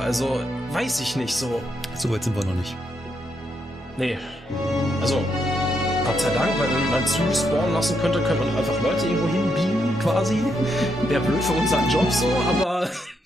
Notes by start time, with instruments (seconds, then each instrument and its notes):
Already playing: double bass section B1, harp B2 A3 B3 D4, cello section B2, viola section B3, violin section A4 D5
1.13 harp E3
1.18 harp G#3
1.22 harp B3
1.27 harp E4, violin section E5
1.31 double bass section E1, cello section E2, violin section G#4
4.49 double bass section F#1, cello section F#2, harp F#2, viola section A3 C#4, violin section C#4 C#5, tam-tam
4.77 harp C#3
5.03 harp A3
5.30 violin section F#4 F#5
5.57 harp A3
6.06 harp F#2, violin section E4 E5, french horn section B4
6.33 harp A3
6.46 french horn section A4
6.82 harp A3, french horn section G#4
7.19 violin section D4 D5, french horn section F#4
7.32 harp A3
7.56 double bass section A1, harp A2, cello section A2, violin section C#4 C#5, french horn section E4
7.81 harp E3
8.05 harp C#4
8.29 harp A3, french horn section F#4
8.54 harp C#4
8.67 french horn section E4
8.79 harp E3
9.03 harp A2, french horn section A4
9.29 harp A3
9.41 french horn section F#4
9.53 harp C#4
9.78 harp A3, french horn section E4
10.04 harp C#4
10.17 french horn section A4
10.28 harp E3
10.53 double bass section B1, harp B2, cello section B2, viola section A3 F#4, violin section D4 D5, french horn section G#4
10.79 harp F#3
10.93 french horn section F#4
11.06 harp B3
11.33 harp A3, violin section A4 A5
11.58 harp B3
11.83 harp F#3
12.06 harp B2, french horn section E4, violin section G#4 G#5
12.32 harp A3
12.56 harp B3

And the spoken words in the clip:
Also, weiß ich nicht so. So weit sind wir noch nicht. Nee. Also, Gott sei Dank, weil wenn man Züge spawnen lassen könnte, könnte man doch einfach Leute irgendwo hinbeamen, quasi. Wäre blöd für unseren Job so, aber